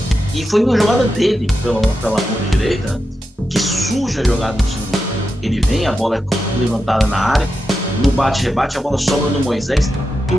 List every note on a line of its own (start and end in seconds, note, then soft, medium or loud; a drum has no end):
0.11 0.37 G1 loud
0.11 kick loud
0.11 closed hi-hat medium
0.29 closed hi-hat medium
0.46 closed hi-hat medium
0.63 0.76 G1 medium
0.80 snare loud
0.80 closed hi-hat loud
0.80 tambourine medium
0.97 1.10 A#1 medium
1.15 closed hi-hat medium
1.32 1.45 G1 medium
1.49 1.75 G1 loud
1.49 kick loud
1.49 closed hi-hat medium
1.84 2.09 F1 medium
1.84 kick loud
1.84 closed hi-hat medium
2.01 closed hi-hat medium
2.18 snare loud
2.18 closed hi-hat medium
2.18 tambourine medium
2.35 2.48 G1 medium
2.53 2.66 F1 loud
2.53 kick loud
2.53 closed hi-hat medium
2.70 2.83 G1 medium
2.87 3.13 F1 loud
2.87 closed hi-hat medium
3.22 closed hi-hat medium
3.39 3.52 F1 loud
3.56 snare loud
3.56 closed hi-hat loud
3.56 tambourine medium
3.73 3.86 G1 medium
3.91 closed hi-hat medium
4.08 4.21 F1 medium
4.25 4.51 F1 medium
4.25 kick loud
4.25 closed hi-hat medium
4.59 4.85 F1 medium
4.59 kick loud
4.59 closed hi-hat medium
4.77 closed hi-hat soft
4.94 snare loud
4.94 closed hi-hat loud
4.94 tambourine medium
5.11 5.24 G1 medium
5.28 5.41 G1 medium
5.28 closed hi-hat medium
5.46 5.59 F1 medium
5.63 5.89 G1 loud
5.63 kick loud
5.63 closed hi-hat loud
5.97 closed hi-hat medium
6.15 6.28 G1 medium
6.32 snare loud
6.32 closed hi-hat loud
6.32 tambourine medium
6.49 6.62 A#1 loud
6.67 closed hi-hat medium
6.84 6.97 G1 medium
7.01 7.27 G1 medium
7.01 kick loud
7.01 closed hi-hat medium
7.35 7.61 F1 medium
7.35 kick loud
7.35 closed hi-hat medium
7.53 closed hi-hat soft
7.69 snare loud
7.69 closed hi-hat medium
7.69 tambourine medium
7.87 8.00 G1 medium
8.04 8.17 F1 loud
8.04 kick loud
8.04 closed hi-hat medium
8.22 8.35 G1 medium
8.39 8.65 F1 loud
8.39 closed hi-hat loud
8.73 closed hi-hat medium
8.91 9.03 F1 loud
9.08 snare loud
9.08 closed hi-hat loud
9.08 tambourine medium
9.25 9.38 G1 medium
9.43 closed hi-hat medium
9.60 9.72 F1 medium
9.77 10.03 C2 loud
9.77 kick loud
9.77 high tom medium
9.94 high tom medium
10.11 10.37 C2 medium
10.29 mid tom medium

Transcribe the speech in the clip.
E foi uma jogada dele pela, pela ponta direita né, que suja a jogada do segundo gol. Ele vem, a bola é levantada na área, no bate-rebate, a bola sobra no Moisés. E o